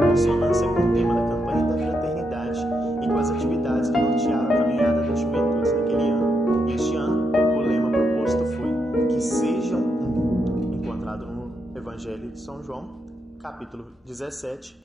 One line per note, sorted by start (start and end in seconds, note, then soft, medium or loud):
0.00 0.72 F#1 soft
0.00 0.51 F4 medium
0.16 0.35 A#4 soft
0.29 0.48 A#5 soft
0.42 0.61 D#5 soft
0.50 0.76 F#4 medium
0.50 0.72 A#4 soft
0.66 0.78 A#5 soft
0.76 1.52 A#1 soft
0.76 1.54 F4 medium
0.92 1.11 A#4 soft
1.04 1.24 G#5 soft
1.15 1.36 D5 soft
1.29 1.49 A#4 soft
1.43 1.55 G#5 soft
1.52 3.04 D#2 soft
1.52 2.31 D#4 soft
1.68 1.88 A#4 soft
1.82 2.01 F#5 soft
1.93 2.14 D#5 soft
2.06 2.26 A#4 soft
2.19 2.56 F#5 soft
2.46 2.66 A#4 soft
2.58 2.79 F#5 soft
2.71 2.92 D#5 soft
2.84 3.06 A#4 soft
2.97 3.11 F#5 soft
3.06 3.36 D#2 soft
3.06 3.40 G#4 soft
3.41 3.66 B3 soft
3.41 3.66 D#4 soft
3.41 3.66 G#4 soft
3.69 3.94 B3 soft
3.69 3.94 D#4 soft
3.69 3.95 G#4 soft
3.95 4.22 B3 soft
3.95 4.22 D#4 soft
3.95 4.22 G#4 soft
3.95 4.51 F5 medium
4.24 4.50 B3 soft
4.24 4.50 D#4 soft
4.24 4.50 G#4 soft
4.50 4.78 B3 soft
4.50 4.78 D#4 soft
4.50 4.78 G#4 soft
4.50 4.79 D#5 medium
4.78 5.08 D#2 soft
4.78 5.35 D5 medium
5.08 5.33 A#3 soft
5.08 5.33 D4 soft
5.08 5.34 G#4 soft
5.34 5.61 A#3 soft
5.34 5.61 D4 soft
5.34 5.61 G#4 soft
5.34 5.63 B4 medium
5.62 5.89 A#3 soft
5.62 5.89 D4 soft
5.62 5.90 G#4 soft
5.62 6.47 A#4 medium
5.93 6.17 A#3 soft
5.93 6.17 D4 soft
5.93 6.18 G#4 soft
6.20 6.46 A#3 soft
6.20 6.46 D4 soft
6.20 6.46 G#4 soft
6.47 6.77 D#2 soft
6.47 6.78 F#4 soft
6.78 7.03 A#3 soft
6.78 7.04 D#4 soft
6.78 7.04 F#4 soft
7.07 7.32 A#3 soft
7.07 7.33 D#4 soft
7.07 7.33 F#4 soft
7.34 7.62 A#3 soft
7.34 7.63 D#4 soft
7.34 7.63 F#4 soft
7.34 7.95 D#5 medium
7.65 7.92 A#3 soft
7.65 7.93 D#4 soft
7.65 7.93 F#4 soft
7.93 8.25 A#3 soft
7.93 8.25 D#4 soft
7.93 8.25 F#4 soft
7.93 8.27 C#5 medium
8.25 8.60 D#2 soft
8.25 8.95 B4 medium
8.62 8.94 B3 soft
8.62 8.94 D#4 soft
8.94 9.29 B3 soft
8.94 9.30 D#4 soft
8.94 9.32 A#4 soft
9.31 9.69 B3 soft
9.31 9.69 D#4 soft
9.31 10.55 G#4 soft
9.73 10.12 B3 soft
9.73 10.12 D#4 soft
10.05 13.86 D#1 soft
10.16 13.99 A#1 soft
10.16 10.52 B3 soft
10.16 10.52 D#4 soft
10.31 14.12 F#3 soft
10.43 14.24 A#3 soft
10.54 14.35 D#4 soft